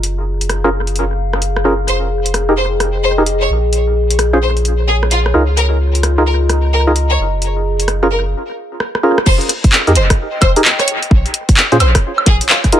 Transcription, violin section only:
0, 0, Header, 1, 2, 480
1, 0, Start_track
1, 0, Tempo, 461538
1, 35, Time_signature, 4, 2, 24, 8
1, 13303, End_track
2, 0, Start_track
2, 0, Title_t, "Violin section"
2, 0, Program_c, 0, 48
2, 1956, Note_on_c, 0, 72, 92
2, 2040, Note_off_c, 0, 72, 0
2, 2676, Note_on_c, 0, 72, 88
2, 2759, Note_off_c, 0, 72, 0
2, 3154, Note_on_c, 0, 72, 92
2, 3237, Note_off_c, 0, 72, 0
2, 3550, Note_on_c, 0, 73, 86
2, 3633, Note_off_c, 0, 73, 0
2, 4598, Note_on_c, 0, 72, 81
2, 4681, Note_off_c, 0, 72, 0
2, 5075, Note_on_c, 0, 68, 86
2, 5158, Note_off_c, 0, 68, 0
2, 5319, Note_on_c, 0, 65, 88
2, 5402, Note_off_c, 0, 65, 0
2, 5796, Note_on_c, 0, 70, 94
2, 5879, Note_off_c, 0, 70, 0
2, 6518, Note_on_c, 0, 70, 85
2, 6601, Note_off_c, 0, 70, 0
2, 7001, Note_on_c, 0, 70, 90
2, 7084, Note_off_c, 0, 70, 0
2, 7391, Note_on_c, 0, 73, 87
2, 7474, Note_off_c, 0, 73, 0
2, 8437, Note_on_c, 0, 70, 82
2, 8520, Note_off_c, 0, 70, 0
2, 9634, Note_on_c, 0, 72, 100
2, 9717, Note_off_c, 0, 72, 0
2, 10354, Note_on_c, 0, 72, 94
2, 10437, Note_off_c, 0, 72, 0
2, 10836, Note_on_c, 0, 72, 96
2, 10919, Note_off_c, 0, 72, 0
2, 11228, Note_on_c, 0, 73, 93
2, 11311, Note_off_c, 0, 73, 0
2, 12278, Note_on_c, 0, 72, 88
2, 12361, Note_off_c, 0, 72, 0
2, 12760, Note_on_c, 0, 68, 95
2, 12843, Note_off_c, 0, 68, 0
2, 12998, Note_on_c, 0, 65, 99
2, 13081, Note_off_c, 0, 65, 0
2, 13303, End_track
0, 0, End_of_file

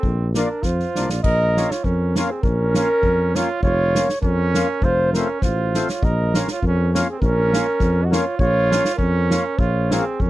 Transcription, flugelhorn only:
0, 0, Header, 1, 2, 480
1, 0, Start_track
1, 0, Key_signature, -5, "minor"
1, 0, Tempo, 606673
1, 24, Time_signature, 2, 2, 24, 8
1, 1464, Tempo, 597015
1, 8257, End_track
2, 0, Start_track
2, 0, Title_t, "Flugelhorn"
2, 0, Program_c, 0, 56
2, 0, Note_on_c, 0, 69, 74
2, 142, Note_off_c, 0, 69, 0
2, 277, Note_on_c, 0, 70, 87
2, 520, Note_on_c, 0, 72, 78
2, 532, Note_off_c, 0, 70, 0
2, 874, Note_on_c, 0, 74, 65
2, 886, Note_off_c, 0, 72, 0
2, 967, Note_off_c, 0, 74, 0
2, 972, Note_on_c, 0, 75, 123
2, 1351, Note_on_c, 0, 73, 90
2, 1362, Note_off_c, 0, 75, 0
2, 1468, Note_on_c, 0, 70, 79
2, 1480, Note_off_c, 0, 73, 0
2, 1728, Note_on_c, 0, 73, 86
2, 1740, Note_off_c, 0, 70, 0
2, 1832, Note_on_c, 0, 68, 66
2, 1844, Note_off_c, 0, 73, 0
2, 1923, Note_off_c, 0, 68, 0
2, 1928, Note_on_c, 0, 70, 127
2, 2671, Note_on_c, 0, 73, 92
2, 2683, Note_off_c, 0, 70, 0
2, 2885, Note_off_c, 0, 73, 0
2, 2890, Note_on_c, 0, 73, 122
2, 3342, Note_off_c, 0, 73, 0
2, 3367, Note_on_c, 0, 70, 85
2, 3857, Note_on_c, 0, 72, 116
2, 3869, Note_off_c, 0, 70, 0
2, 4095, Note_off_c, 0, 72, 0
2, 4100, Note_on_c, 0, 70, 88
2, 4316, Note_off_c, 0, 70, 0
2, 4326, Note_on_c, 0, 72, 78
2, 4703, Note_on_c, 0, 73, 83
2, 4715, Note_off_c, 0, 72, 0
2, 4825, Note_on_c, 0, 75, 119
2, 4837, Note_off_c, 0, 73, 0
2, 5092, Note_off_c, 0, 75, 0
2, 5205, Note_on_c, 0, 73, 78
2, 5299, Note_off_c, 0, 73, 0
2, 5304, Note_on_c, 0, 70, 72
2, 5550, Note_off_c, 0, 70, 0
2, 5677, Note_on_c, 0, 68, 64
2, 5756, Note_off_c, 0, 68, 0
2, 5760, Note_on_c, 0, 70, 116
2, 6426, Note_on_c, 0, 75, 55
2, 6438, Note_off_c, 0, 70, 0
2, 6509, Note_on_c, 0, 73, 88
2, 6521, Note_off_c, 0, 75, 0
2, 6711, Note_off_c, 0, 73, 0
2, 6716, Note_on_c, 0, 73, 125
2, 7168, Note_off_c, 0, 73, 0
2, 7180, Note_on_c, 0, 70, 82
2, 7675, Note_on_c, 0, 73, 102
2, 7687, Note_off_c, 0, 70, 0
2, 7953, Note_on_c, 0, 68, 81
2, 7965, Note_off_c, 0, 73, 0
2, 8197, Note_on_c, 0, 70, 62
2, 8209, Note_off_c, 0, 68, 0
2, 8257, Note_off_c, 0, 70, 0
2, 8257, End_track
0, 0, End_of_file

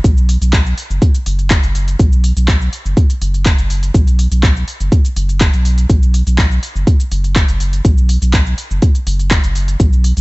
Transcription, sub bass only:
0, 0, Header, 1, 2, 480
1, 0, Start_track
1, 0, Tempo, 487805
1, 42, Time_signature, 4, 2, 24, 8
1, 10045, End_track
2, 0, Start_track
2, 0, Title_t, "Sub bass"
2, 0, Program_c, 0, 38
2, 42, Note_on_c, 0, 35, 98
2, 365, Note_off_c, 0, 35, 0
2, 406, Note_on_c, 0, 35, 98
2, 723, Note_off_c, 0, 35, 0
2, 886, Note_on_c, 0, 30, 85
2, 978, Note_off_c, 0, 30, 0
2, 1243, Note_on_c, 0, 30, 89
2, 1566, Note_off_c, 0, 30, 0
2, 1608, Note_on_c, 0, 30, 81
2, 1924, Note_off_c, 0, 30, 0
2, 1962, Note_on_c, 0, 35, 98
2, 2286, Note_off_c, 0, 35, 0
2, 2326, Note_on_c, 0, 35, 99
2, 2644, Note_off_c, 0, 35, 0
2, 2807, Note_on_c, 0, 30, 84
2, 2898, Note_off_c, 0, 30, 0
2, 3162, Note_on_c, 0, 30, 93
2, 3486, Note_off_c, 0, 30, 0
2, 3526, Note_on_c, 0, 30, 78
2, 3844, Note_off_c, 0, 30, 0
2, 3880, Note_on_c, 0, 35, 96
2, 4204, Note_off_c, 0, 35, 0
2, 4243, Note_on_c, 0, 35, 93
2, 4562, Note_off_c, 0, 35, 0
2, 4726, Note_on_c, 0, 30, 85
2, 4817, Note_off_c, 0, 30, 0
2, 5080, Note_on_c, 0, 30, 94
2, 5405, Note_off_c, 0, 30, 0
2, 5446, Note_on_c, 0, 35, 83
2, 5763, Note_off_c, 0, 35, 0
2, 5800, Note_on_c, 0, 35, 94
2, 6125, Note_off_c, 0, 35, 0
2, 6166, Note_on_c, 0, 35, 98
2, 6483, Note_off_c, 0, 35, 0
2, 6644, Note_on_c, 0, 30, 86
2, 6737, Note_off_c, 0, 30, 0
2, 7000, Note_on_c, 0, 30, 91
2, 7325, Note_off_c, 0, 30, 0
2, 7367, Note_on_c, 0, 30, 82
2, 7684, Note_off_c, 0, 30, 0
2, 7721, Note_on_c, 0, 35, 96
2, 8045, Note_off_c, 0, 35, 0
2, 8086, Note_on_c, 0, 35, 97
2, 8403, Note_off_c, 0, 35, 0
2, 8567, Note_on_c, 0, 30, 88
2, 8658, Note_off_c, 0, 30, 0
2, 8920, Note_on_c, 0, 30, 97
2, 9244, Note_off_c, 0, 30, 0
2, 9285, Note_on_c, 0, 30, 81
2, 9603, Note_off_c, 0, 30, 0
2, 9640, Note_on_c, 0, 35, 102
2, 9965, Note_off_c, 0, 35, 0
2, 10005, Note_on_c, 0, 35, 98
2, 10045, Note_off_c, 0, 35, 0
2, 10045, End_track
0, 0, End_of_file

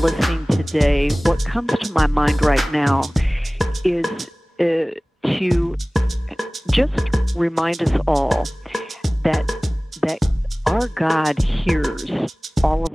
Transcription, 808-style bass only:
0, 0, Header, 1, 2, 480
1, 0, Start_track
1, 0, Tempo, 588235
1, 659, Time_signature, 4, 2, 24, 8
1, 10502, End_track
2, 0, Start_track
2, 0, Title_t, "808-style bass"
2, 0, Program_c, 0, 38
2, 660, Note_on_c, 0, 26, 104
2, 917, Note_off_c, 0, 26, 0
2, 1024, Note_on_c, 0, 28, 102
2, 1274, Note_off_c, 0, 28, 0
2, 1619, Note_on_c, 0, 26, 97
2, 1877, Note_off_c, 0, 26, 0
2, 1985, Note_on_c, 0, 28, 87
2, 2154, Note_off_c, 0, 28, 0
2, 2579, Note_on_c, 0, 26, 107
2, 3267, Note_off_c, 0, 26, 0
2, 4499, Note_on_c, 0, 31, 111
2, 4756, Note_off_c, 0, 31, 0
2, 4862, Note_on_c, 0, 34, 91
2, 5113, Note_off_c, 0, 34, 0
2, 5459, Note_on_c, 0, 31, 84
2, 5717, Note_off_c, 0, 31, 0
2, 5824, Note_on_c, 0, 34, 93
2, 5994, Note_off_c, 0, 34, 0
2, 6418, Note_on_c, 0, 31, 110
2, 7106, Note_off_c, 0, 31, 0
2, 8340, Note_on_c, 0, 26, 105
2, 8704, Note_on_c, 0, 28, 83
2, 8716, Note_off_c, 0, 26, 0
2, 8955, Note_off_c, 0, 28, 0
2, 9300, Note_on_c, 0, 26, 91
2, 9666, Note_on_c, 0, 28, 91
2, 9678, Note_off_c, 0, 26, 0
2, 9834, Note_off_c, 0, 28, 0
2, 10260, Note_on_c, 0, 26, 112
2, 10502, Note_off_c, 0, 26, 0
2, 10502, End_track
0, 0, End_of_file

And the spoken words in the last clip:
listening today, what comes to my mind right now is uh, to just remind us all that that our God hears all of